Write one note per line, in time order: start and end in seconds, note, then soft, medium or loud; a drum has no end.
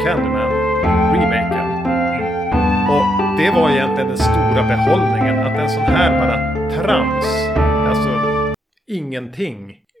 0.00 0.81 D2 medium
0.00 0.19 B4 medium
0.17 0.36 C4 medium
0.17 0.85 C5 medium
0.17 frame drum soft
0.50 0.69 A4 medium
0.83 2.48 F2 medium
0.83 1.22 A3 medium
0.83 1.19 G5 medium
0.83 frame drum medium
1.17 1.51 F5 medium
1.51 1.70 G4 medium
1.51 1.82 A5 medium
1.85 2.04 C4 medium
1.85 2.16 F5 medium
1.85 frame drum soft
2.18 2.37 A4 medium
2.18 2.54 G5 medium
2.52 4.16 G2 medium
2.52 2.90 B3 medium
2.52 2.87 A5 medium
2.52 frame drum medium
2.86 3.20 B5 medium
3.19 3.38 G4 medium
3.19 3.86 A5 medium
3.53 3.72 B3 medium
3.53 frame drum soft
3.86 4.05 A4 medium
4.19 5.84 A2 medium
4.19 4.58 A3 medium
4.19 5.23 G5 loud
4.19 frame drum medium
4.87 5.06 G4 medium
5.21 5.40 C4 medium
5.21 5.56 E5 loud
5.21 frame drum soft
5.54 5.73 A4 medium
5.54 5.91 G5 medium
5.87 7.52 D2 medium
5.87 6.26 C4 medium
5.87 6.56 F5 medium
5.87 frame drum medium
6.55 6.74 A4 medium
6.82 6.91 D5 medium
6.88 7.07 C4 medium
6.88 7.25 C5 loud
6.88 frame drum soft
7.22 7.41 A4 medium
7.22 7.59 E5 loud
7.55 8.54 D2 medium
7.55 7.94 A3 medium
7.55 8.54 D5 loud
7.55 frame drum medium
7.89 frame drum soft
8.23 8.42 A4 medium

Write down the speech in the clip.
Candyman, remaken. Mm. Och det var egentligen den stora behållningen. Att en sån här bara trams. Alltså ingenting.